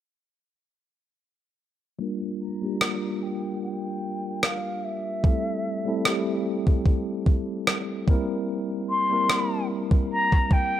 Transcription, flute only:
0, 0, Header, 1, 2, 480
1, 0, Start_track
1, 0, Tempo, 810811
1, 1182, Time_signature, 4, 2, 24, 8
1, 6391, End_track
2, 0, Start_track
2, 0, Title_t, "Flute"
2, 0, Program_c, 0, 73
2, 1431, Note_on_c, 0, 82, 108
2, 1910, Note_on_c, 0, 79, 91
2, 1919, Note_off_c, 0, 82, 0
2, 2144, Note_off_c, 0, 79, 0
2, 2147, Note_on_c, 0, 79, 95
2, 2627, Note_on_c, 0, 77, 80
2, 2636, Note_off_c, 0, 79, 0
2, 2868, Note_on_c, 0, 76, 84
2, 2877, Note_off_c, 0, 77, 0
2, 3825, Note_off_c, 0, 76, 0
2, 5269, Note_on_c, 0, 84, 105
2, 5722, Note_off_c, 0, 84, 0
2, 5994, Note_on_c, 0, 82, 102
2, 6233, Note_on_c, 0, 79, 91
2, 6241, Note_off_c, 0, 82, 0
2, 6391, Note_off_c, 0, 79, 0
2, 6391, End_track
0, 0, End_of_file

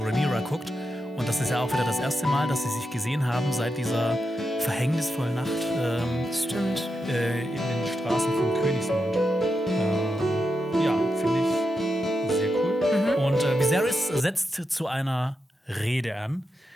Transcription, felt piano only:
0, 0, Header, 1, 2, 480
1, 0, Start_track
1, 0, Key_signature, 2, "major"
1, 0, Tempo, 528634
1, 1570, Time_signature, 4, 2, 24, 8
1, 12895, End_track
2, 0, Start_track
2, 0, Title_t, "Felt piano"
2, 0, Program_c, 0, 0
2, 114, Note_on_c, 0, 78, 66
2, 1528, Note_off_c, 0, 78, 0
2, 1556, Note_on_c, 0, 81, 83
2, 2041, Note_on_c, 0, 83, 79
2, 2060, Note_off_c, 0, 81, 0
2, 3215, Note_off_c, 0, 83, 0
2, 7350, Note_on_c, 0, 64, 92
2, 7594, Note_off_c, 0, 64, 0
2, 7601, Note_on_c, 0, 66, 90
2, 7834, Note_on_c, 0, 69, 97
2, 7839, Note_off_c, 0, 66, 0
2, 8074, Note_on_c, 0, 73, 95
2, 8076, Note_off_c, 0, 69, 0
2, 8292, Note_off_c, 0, 73, 0
2, 8313, Note_on_c, 0, 71, 104
2, 8548, Note_on_c, 0, 69, 100
2, 8554, Note_off_c, 0, 71, 0
2, 9258, Note_on_c, 0, 66, 96
2, 9284, Note_off_c, 0, 69, 0
2, 9742, Note_on_c, 0, 64, 81
2, 9751, Note_off_c, 0, 66, 0
2, 9966, Note_on_c, 0, 66, 80
2, 9986, Note_off_c, 0, 64, 0
2, 10200, Note_on_c, 0, 64, 85
2, 10218, Note_off_c, 0, 66, 0
2, 10889, Note_off_c, 0, 64, 0
2, 11160, Note_on_c, 0, 69, 99
2, 11393, Note_on_c, 0, 71, 92
2, 11413, Note_off_c, 0, 69, 0
2, 11634, Note_on_c, 0, 74, 101
2, 11649, Note_off_c, 0, 71, 0
2, 11870, Note_on_c, 0, 73, 100
2, 11889, Note_off_c, 0, 74, 0
2, 12100, Note_on_c, 0, 71, 100
2, 12127, Note_off_c, 0, 73, 0
2, 12350, Note_on_c, 0, 69, 92
2, 12362, Note_off_c, 0, 71, 0
2, 12846, Note_on_c, 0, 67, 87
2, 12852, Note_off_c, 0, 69, 0
2, 12895, Note_off_c, 0, 67, 0
2, 12895, End_track
0, 0, End_of_file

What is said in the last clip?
Rhaenyra guckt. Und das ist ja auch wieder das erste Mal, dass sie sich gesehen haben seit dieser verhängnisvollen Nacht. Ähm, Stimmt. Äh, in den Straßen von Königsmund. Ähm, ja, finde ich sehr cool. Mhm. Und äh, Viserys setzt zu einer Rede an.